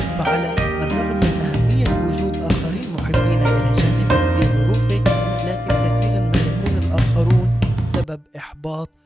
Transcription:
Already playing: fingered electric bass D#2, grand piano F3 D4 D#4 F4 G4 G#4 A#4 C5 D5 D#5 F5
0.25 grand piano A#4 G5, closed hi-hat
0.57 fingered electric bass D#2, grand piano G4 D#5, kick, closed hi-hat
0.90 grand piano G3 D#4 F4, closed hi-hat
1.22 kick, snare, closed hi-hat
1.54 fingered electric bass A#1, closed hi-hat, floor tom
1.70 closed hi-hat
1.85 fingered electric bass D#2, grand piano G3 D#4 F4, kick, closed hi-hat
2.18 closed hi-hat
2.34 closed hi-hat
2.50 kick, snare, closed hi-hat
2.83 closed hi-hat
2.98 floor tom
3.14 fingered electric bass A#1, grand piano A#3 D4 F4 C5, kick, closed hi-hat
3.45 grand piano D4 A#4, closed hi-hat
3.62 fingered electric bass A#1
3.77 kick, snare, closed hi-hat
4.09 fingered electric bass F2, grand piano A#3 D4 D#4 F4 C5, closed hi-hat, floor tom
4.42 fingered electric bass A#1, kick, closed hi-hat
4.74 closed hi-hat
4.89 closed hi-hat
5.06 grand piano F4 D5, kick, snare, closed hi-hat
5.39 closed hi-hat
5.68 fingered electric bass A#1, grand piano A#3 D4 F4 D5, kick, closed hi-hat
6.02 closed hi-hat
6.34 kick, snare, closed hi-hat
6.66 fingered electric bass F2, closed hi-hat, floor tom
6.82 closed hi-hat
6.98 fingered electric bass A#1, kick, snare
7.30 high tom
7.62 kick, mid tom
7.78 mid tom
7.94 floor tom

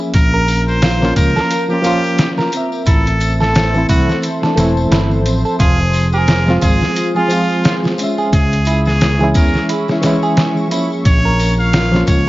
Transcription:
Already playing: reed electric piano F3 A#3 C#4, analog synth pad G#4 E5
0.00 tambourine
0.14 fingered electric bass A#1, analog synth pad F4 A#4, muted trumpet A#4, kick, closed hi-hat, tambourine
0.34 clean electric guitar A#4, tambourine
0.48 open hi-hat, tambourine
0.68 muted trumpet C5, tambourine
0.82 clean electric guitar F4, snare, closed hi-hat, tambourine
1.01 reed electric piano F3 A#3 C#4, snare, tambourine
1.05 reed electric piano F4
1.16 fingered electric bass C#2, muted trumpet A#4, kick, closed hi-hat, tambourine
1.36 clean electric guitar A#4, snare, tambourine
1.51 closed hi-hat, tambourine
1.69 reed electric piano F3 A#3 C#4, muted trumpet G4, tambourine
1.73 reed electric piano F4
1.82 reed electric piano F3 A#3 C#4, clean electric guitar F4, closed hi-hat, tambourine
1.86 reed electric piano F4
2.04 tambourine
2.18 snare, closed hi-hat, tambourine
2.37 clean electric guitar A#4, snare, tambourine
2.52 reed electric piano C4, closed hi-hat, tambourine
2.57 reed electric piano E5
2.72 tambourine
2.86 fingered electric bass A1, clean electric guitar E4, analog synth pad A4 C5 E5 C6, muted trumpet A4, kick, closed hi-hat, tambourine
3.06 closed hi-hat, tambourine
3.20 closed hi-hat, tambourine
3.40 clean electric guitar A4, muted trumpet A4, snare, tambourine
3.54 snare, closed hi-hat, tambourine
3.74 reed electric piano E3 A3 C4 E4, tambourine
3.89 fingered electric bass C2, clean electric guitar E4, muted trumpet F#4, kick, closed hi-hat, tambourine
4.09 snare, tambourine
4.22 closed hi-hat, tambourine
4.42 reed electric piano E3 A3 C4, clean electric guitar A4, snare, tambourine
4.46 reed electric piano D4
4.55 fingered electric bass E1, reed electric piano E3 A3 C4, snare, closed hi-hat, tambourine
4.59 reed electric piano E4
4.77 tambourine
4.91 fingered electric bass G1, clean electric guitar E4, snare, closed hi-hat, tambourine
5.11 tambourine
5.21 reed electric piano F3
5.26 fingered electric bass A1, reed electric piano C4, closed hi-hat, tambourine
5.45 clean electric guitar A4, tambourine
5.59 fingered electric bass F1, clean electric guitar F4, analog synth pad F4 G#4, muted trumpet G#4, kick, closed hi-hat, tambourine
5.79 tambourine
5.93 open hi-hat, tambourine
6.12 clean electric guitar G#4, muted trumpet A#4, tambourine
6.27 snare, closed hi-hat, tambourine
6.46 reed electric piano F3 G#3 C4, snare, tambourine
6.50 reed electric piano F4
6.61 fingered electric bass G#1, clean electric guitar F4, muted trumpet G#4, kick, closed hi-hat, tambourine
6.80 snare, tambourine
6.96 closed hi-hat, tambourine
7.15 reed electric piano F3 G#3 C4 F4, muted trumpet F4, clean electric guitar G#4, tambourine
7.29 reed electric piano F3 G#3 C4, closed hi-hat, tambourine
7.33 reed electric piano F4
7.49 tambourine
7.64 clean electric guitar F4, snare, closed hi-hat, tambourine
7.84 snare, tambourine
7.98 reed electric piano G#3 C#4, closed hi-hat, tambourine
8.04 reed electric piano E5
8.18 clean electric guitar G#4, tambourine
8.32 fingered electric bass C#2, analog synth pad G#4 E5 C#6, muted trumpet G#4, kick, closed hi-hat, tambourine
8.51 closed hi-hat, tambourine
8.65 clean electric guitar E4, closed hi-hat, tambourine
8.85 muted trumpet G#4, snare, tambourine
9.00 snare, closed hi-hat, tambourine
9.19 reed electric piano E3 G#3 C#4, clean electric guitar G#4, tambourine
9.24 reed electric piano E4
9.34 fingered electric bass E2, muted trumpet A#4, kick, closed hi-hat, tambourine
9.54 snare, tambourine
9.69 clean electric guitar E4, closed hi-hat, tambourine
9.88 reed electric piano E3 G#3 C#4, snare, tambourine
9.92 reed electric piano E4
10.02 reed electric piano E3 G#3 C#4, snare, closed hi-hat, tambourine
10.06 reed electric piano E4
10.23 clean electric guitar G#4, tambourine
10.37 snare, closed hi-hat, tambourine
10.57 tambourine
10.68 reed electric piano F3 A#3, closed hi-hat, tambourine
10.72 reed electric piano C#4, clean electric guitar E4
10.92 tambourine
11.05 fingered electric bass A#1, analog synth pad F4 A#4, muted trumpet C#5, kick, closed hi-hat, tambourine
11.25 clean electric guitar A#4, tambourine
11.39 open hi-hat, tambourine
11.60 muted trumpet F5, tambourine
11.73 clean electric guitar F4, snare, closed hi-hat, tambourine
11.92 reed electric piano F3 A#3 C#4, snare, tambourine
11.96 reed electric piano F4
12.07 fingered electric bass C#2, muted trumpet C#5, kick, closed hi-hat, tambourine

